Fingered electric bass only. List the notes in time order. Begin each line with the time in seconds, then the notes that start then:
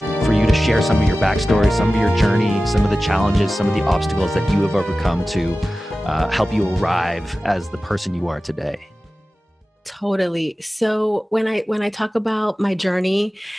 0.22 A#1
0.50 D#2
0.64 D2
0.93 D#2
1.21 G1
1.35 G#1
1.49 A1
1.64 A#1
2.06 F2
2.21 A#2
2.64 A#1
2.78 G#1
3.07 D#2
3.35 G#2
3.63 G#2
3.77 D2
3.92 D#2
4.35 A#2
4.48 D#3
4.92 D#2
5.06 G#1
5.34 G#1
5.63 G#2
5.91 G#1
6.06 A1
6.20 A#1
6.62 F2
6.77 A#2
7.19 A#1
7.33 G#1
7.63 D#2
7.91 G#2
8.20 G#2
8.34 D2
8.48 D#2
8.90 A#2
9.04 D#3
9.48 D#2
9.61 G#1
9.90 G#1
10.19 G#2
10.48 G#1
10.62 G1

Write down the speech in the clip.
for you to share some of your backstory, some of your journey, some of the challenges, some of the obstacles that you have overcome to uh, help you arrive as the person you are today. Totally. So when I when I talk about my journey,